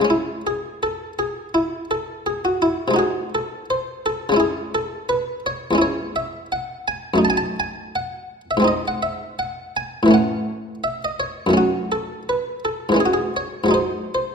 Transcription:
0.00 2.88 C#3 medium
0.00 2.89 G#3 medium
0.05 2.90 C#4 medium
0.10 0.41 E4 medium
0.47 0.82 G#4 medium
0.83 1.13 A4 medium
1.19 1.48 G#4 medium
1.54 1.84 E4 loud
1.91 2.26 A4 medium
2.26 2.44 G#4 medium
2.45 2.62 F#4 medium
2.62 2.98 E4 loud
2.88 4.32 C3 medium
2.88 4.31 G#3 medium
2.94 4.35 D#4 medium
2.94 4.36 F#4 medium
2.99 3.29 G#4 loud
3.35 3.65 A4 medium
3.70 4.06 C5 medium
4.06 4.35 A4 loud
4.29 5.71 C#3 medium
4.29 5.72 G#3 medium
4.34 5.73 C#4 medium
4.34 5.74 E4 medium
4.40 4.75 G#4 medium
4.75 5.09 A4 loud
5.09 5.39 B4 loud
5.46 5.80 C#5 loud
5.71 7.14 E2 medium
5.71 7.15 G#3 medium
5.75 7.16 C#4 medium
5.75 7.17 E4 medium
5.82 6.16 C#5 loud
6.16 6.46 E5 loud
6.52 6.87 F#5 loud
6.88 7.18 G#5 loud
7.14 8.58 F#2 medium
7.14 8.59 A3 medium
7.18 8.60 D#4 medium
7.25 7.30 A5 loud
7.30 7.36 G#5 loud
7.37 7.56 A5 loud
7.60 7.95 G#5 loud
7.95 8.41 F#5 loud
8.51 8.67 E5 loud
8.57 10.02 G#2 medium
8.57 10.04 G#3 medium
8.62 10.05 C4 medium
8.62 10.06 D#4 medium
8.68 8.85 D#5 loud
8.88 9.04 F#5 loud
9.03 9.38 E5 loud
9.39 9.75 F#5 loud
9.77 10.07 G#5 medium
10.03 11.48 A2 medium
10.03 11.49 E3 medium
10.08 11.49 A3 medium
10.08 11.51 C#4 medium
10.14 10.74 F#5 loud
10.84 11.02 E5 loud
11.04 11.21 D#5 medium
11.20 11.50 C#5 medium
11.47 12.91 F#2 medium
11.47 12.93 D#3 medium
11.47 12.93 A3 soft
11.53 12.95 C#4 medium
11.53 11.92 F#4 medium
11.92 12.22 A4 medium
12.29 12.59 B4 medium
12.65 13.01 A4 medium
12.89 13.63 G#2 medium
12.89 13.69 E3 medium
12.94 13.67 G#3 soft
12.94 13.71 C#4 soft
13.00 13.07 G#4 medium
13.06 13.13 F#4 medium
13.14 13.33 G#4 medium
13.36 13.75 C#5 medium
13.64 14.35 G#2 medium
13.64 14.35 F#3 soft
13.68 14.35 G#3 soft
13.68 14.35 D#4 soft
13.74 14.13 C5 medium
14.15 14.35 C5 medium

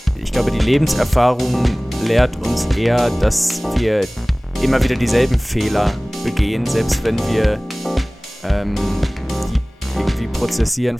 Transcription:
0.07 0.17 F1 loud
0.07 kick loud
0.22 0.67 F1 medium
0.34 0.84 F3 loud
0.34 0.84 G#3 loud
0.34 0.84 C4 medium
0.34 0.84 D#4 loud
0.34 0.84 G4 loud
0.34 open hi-hat loud
0.34 ride medium
0.60 kick loud
0.60 snare loud
0.74 1.02 C2 loud
0.74 finger snap medium
0.86 1.02 F3 loud
0.86 1.02 G#3 medium
0.86 1.02 C4 medium
0.86 1.02 D#4 medium
0.86 1.02 G4 loud
0.86 open hi-hat loud
0.86 ride medium
1.01 1.09 F1 medium
1.13 kick loud
1.39 1.99 C2 medium
1.39 open hi-hat loud
1.39 ride medium
1.53 1.89 F3 loud
1.53 1.89 G#3 medium
1.53 1.89 C4 medium
1.53 1.89 D#4 medium
1.53 1.90 G4 loud
1.65 kick loud
1.65 snare loud
1.91 2.42 F3 medium
1.91 2.42 A#3 medium
1.91 2.42 D4 medium
1.91 2.42 D#4 medium
1.91 2.42 G4 medium
1.91 open hi-hat loud
1.91 ride medium
2.06 finger snap medium
2.18 2.28 D#1 medium
2.18 kick loud
2.32 2.78 D#1 medium
2.44 2.94 F3 medium
2.44 2.95 A#3 medium
2.44 2.95 D4 medium
2.44 2.95 D#4 medium
2.44 2.95 G4 loud
2.44 open hi-hat loud
2.44 ride medium
2.59 snare soft
2.71 kick loud
2.71 snare loud
2.85 3.13 A#1 loud
2.85 finger snap medium
2.97 3.61 F3 medium
2.97 3.61 A#3 medium
2.97 3.61 D4 medium
2.97 3.62 D#4 medium
2.97 3.62 G4 loud
2.97 open hi-hat loud
2.97 ride medium
3.11 3.20 D#1 medium
3.23 kick loud
3.50 finger snap medium
3.50 open hi-hat loud
3.50 ride medium
3.63 3.74 A#1 soft
3.63 3.77 F3 loud
3.63 3.77 A#3 medium
3.63 3.77 D4 medium
3.63 3.77 D#4 medium
3.63 3.77 G4 loud
3.76 3.86 A#1 medium
3.76 kick loud
3.76 snare loud
4.02 4.14 A#1 soft
4.02 open hi-hat loud
4.02 ride medium
4.17 4.25 A#1 loud
4.29 4.39 F1 medium
4.29 kick loud
4.43 4.89 F1 medium
4.55 5.05 F3 loud
4.55 5.05 G#3 medium
4.55 5.05 C4 medium
4.55 5.05 D#4 medium
4.55 5.05 G4 loud
4.55 open hi-hat loud
4.55 ride medium
4.81 kick loud
4.81 snare loud
4.96 5.23 C2 loud
4.96 finger snap medium
5.07 5.23 F3 loud
5.07 5.23 G#3 medium
5.07 5.23 C4 medium
5.07 5.23 D#4 medium
5.07 5.23 G4 loud
5.07 open hi-hat loud
5.07 ride medium
5.22 5.30 F1 medium
5.34 kick loud
5.60 6.07 C2 medium
5.60 open hi-hat loud
5.60 ride medium
5.74 6.10 F3 loud
5.74 6.10 G#3 medium
5.74 6.10 C4 medium
5.74 6.10 D#4 medium
5.74 6.11 G4 loud
5.86 kick loud
5.86 snare loud
6.13 6.63 F3 medium
6.13 6.63 A#3 medium
6.13 6.63 C4 medium
6.13 6.63 D4 medium
6.13 6.63 G4 medium
6.13 open hi-hat loud
6.13 ride medium
6.28 finger snap medium
6.39 6.49 C2 medium
6.39 kick loud
6.53 6.99 C2 medium
6.65 7.15 F3 medium
6.65 7.15 A#3 medium
6.65 7.16 C4 medium
6.65 7.16 D4 medium
6.65 7.16 G4 loud
6.65 open hi-hat loud
6.65 ride medium
6.92 kick loud
6.92 snare loud
7.05 7.34 G1 loud
7.05 finger snap medium
7.17 7.82 F3 medium
7.17 7.82 A#3 medium
7.17 7.82 C4 medium
7.17 7.82 D4 medium
7.17 7.83 G4 loud
7.17 open hi-hat loud
7.17 ride loud
7.32 7.41 C2 medium
7.44 kick loud
7.71 finger snap medium
7.71 open hi-hat loud
7.71 ride medium
7.84 7.98 F3 loud
7.84 7.98 A#3 medium
7.84 7.98 C4 medium
7.84 7.98 D4 medium
7.84 7.98 G4 loud
7.97 kick loud
7.97 snare loud
8.24 open hi-hat loud
8.24 ride medium
8.50 8.60 F1 loud
8.50 kick loud
8.64 9.10 F1 medium
8.76 9.26 F3 loud
8.76 9.26 G#3 medium
8.76 9.26 C4 medium
8.76 9.26 D#4 medium
8.76 9.26 G4 loud
8.76 open hi-hat loud
8.76 ride medium
9.03 kick loud
9.03 snare loud
9.16 9.44 C2 loud
9.16 finger snap medium
9.29 9.44 F3 loud
9.29 9.44 G#3 medium
9.29 9.44 C4 medium
9.29 9.44 D#4 medium
9.29 9.44 G4 loud
9.29 open hi-hat loud
9.29 ride loud
9.43 9.51 F1 medium
9.55 kick loud
9.81 10.41 C2 medium
9.81 open hi-hat loud
9.81 ride loud
9.96 10.31 F3 loud
9.96 10.31 G#3 medium
9.96 10.31 C4 loud
9.96 10.32 D#4 loud
9.96 10.32 G4 loud
10.07 kick loud
10.07 snare loud
10.34 10.69 F3 medium
10.34 10.69 A#3 medium
10.34 10.69 D4 medium
10.34 10.69 D#4 medium
10.34 10.69 G4 medium
10.34 open hi-hat loud
10.34 ride medium
10.49 finger snap medium
10.60 10.69 D#1 medium
10.60 kick loud

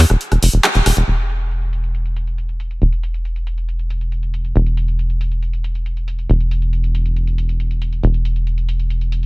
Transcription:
0.10 0.16 E1 medium
0.10 cross-stick soft
0.21 closed hi-hat medium
0.32 0.38 E1 medium
0.32 cross-stick soft
0.32 closed hi-hat soft
0.43 0.49 F1 loud
0.43 open hi-hat loud
0.53 0.60 E1 medium
0.53 closed hi-hat soft
0.64 cross-stick medium
0.64 clap loud
0.64 closed hi-hat medium
0.75 0.81 E1 medium
0.75 closed hi-hat soft
0.86 0.92 E1 loud
0.86 cross-stick soft
0.86 open hi-hat loud
0.97 1.03 E1 loud
0.97 closed hi-hat soft
1.08 2.80 E1 medium
1.08 closed hi-hat medium
1.19 closed hi-hat soft
1.30 closed hi-hat medium
1.40 closed hi-hat soft
1.51 closed hi-hat medium
1.62 closed hi-hat soft
1.73 closed hi-hat medium
1.84 closed hi-hat soft
1.95 closed hi-hat medium
2.06 closed hi-hat soft
2.16 closed hi-hat medium
2.27 closed hi-hat soft
2.38 closed hi-hat medium
2.49 closed hi-hat soft
2.60 closed hi-hat loud
2.71 closed hi-hat soft
2.82 4.53 E1 medium
2.82 closed hi-hat medium
2.93 closed hi-hat soft
3.03 closed hi-hat medium
3.14 closed hi-hat soft
3.25 closed hi-hat medium
3.36 closed hi-hat soft
3.47 closed hi-hat medium
3.58 closed hi-hat soft
3.69 closed hi-hat medium
3.79 closed hi-hat soft
3.90 closed hi-hat medium
4.01 closed hi-hat soft
4.12 closed hi-hat medium
4.23 closed hi-hat soft
4.34 closed hi-hat medium
4.45 closed hi-hat soft
4.56 6.27 E1 medium
4.56 closed hi-hat medium
4.66 closed hi-hat soft
4.77 closed hi-hat medium
4.88 closed hi-hat soft
4.99 closed hi-hat medium
5.10 closed hi-hat soft
5.21 closed hi-hat medium
5.32 closed hi-hat soft
5.43 closed hi-hat medium
5.53 closed hi-hat soft
5.64 closed hi-hat medium
5.75 closed hi-hat soft
5.86 closed hi-hat medium
5.97 closed hi-hat soft
6.08 closed hi-hat medium
6.19 closed hi-hat soft
6.30 8.01 E1 medium
6.30 closed hi-hat medium
6.40 closed hi-hat soft
6.51 closed hi-hat medium
6.62 closed hi-hat soft
6.73 closed hi-hat medium
6.84 closed hi-hat soft
6.95 closed hi-hat medium
7.06 closed hi-hat soft
7.17 closed hi-hat medium
7.27 closed hi-hat soft
7.38 closed hi-hat medium
7.49 closed hi-hat soft
7.60 closed hi-hat medium
7.71 closed hi-hat soft
7.82 closed hi-hat medium
7.93 closed hi-hat soft
8.03 9.25 E1 medium
8.03 closed hi-hat medium
8.14 closed hi-hat soft
8.25 closed hi-hat medium
8.36 closed hi-hat soft
8.47 closed hi-hat medium
8.58 closed hi-hat soft
8.69 closed hi-hat medium
8.80 closed hi-hat soft
8.90 closed hi-hat medium
9.01 closed hi-hat soft
9.12 closed hi-hat medium

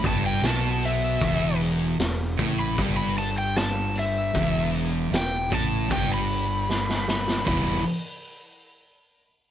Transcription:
0.03 0.40 G1 medium
0.03 0.42 G2 medium
0.03 0.24 A5 medium
0.03 kick loud
0.03 open hi-hat soft
0.26 0.44 G5 medium
0.42 1.17 B1 medium
0.42 1.20 B2 loud
0.42 snare loud
0.42 open hi-hat medium
0.48 0.83 A5 medium
0.83 1.60 E5 loud
0.83 open hi-hat medium
1.21 1.96 E1 medium
1.21 1.98 E2 loud
1.21 kick loud
1.21 open hi-hat medium
1.61 open hi-hat medium
1.99 2.36 E1 medium
1.99 2.31 E2 medium
1.99 snare loud
1.99 open hi-hat medium
2.38 2.75 A1 loud
2.38 2.76 A2 loud
2.38 kick medium
2.38 open hi-hat soft
2.59 2.78 B5 loud
2.77 4.31 G1 medium
2.77 4.33 G2 loud
2.77 kick loud
2.77 open hi-hat medium
2.97 3.16 B5 medium
3.17 3.37 A5 loud
3.17 open hi-hat medium
3.38 3.56 G5 medium
3.56 3.95 A5 medium
3.56 snare loud
3.56 open hi-hat medium
3.95 4.73 E5 medium
3.95 open hi-hat medium
4.34 5.09 E1 medium
4.34 5.10 E2 loud
4.34 kick loud
4.34 open hi-hat medium
4.74 open hi-hat medium
5.12 5.49 E1 medium
5.12 5.43 E2 medium
5.12 snare loud
5.12 open hi-hat medium
5.16 5.53 G5 loud
5.50 5.88 A1 medium
5.50 5.89 A2 medium
5.50 kick loud
5.50 open hi-hat medium
5.54 5.91 A5 medium
5.89 7.43 G1 medium
5.89 7.45 G2 loud
5.89 6.11 G5 medium
5.89 kick loud
5.89 open hi-hat medium
6.14 7.07 B5 medium
6.30 open hi-hat medium
6.70 snare medium
6.89 snare medium
7.08 7.46 B5 loud
7.08 snare medium
7.28 snare medium
7.45 7.83 E1 medium
7.45 7.77 E3 medium
7.45 7.78 G3 medium
7.45 7.78 B3 medium
7.45 7.78 E4 loud
7.45 7.84 B5 medium
7.45 kick medium
7.45 open hi-hat medium

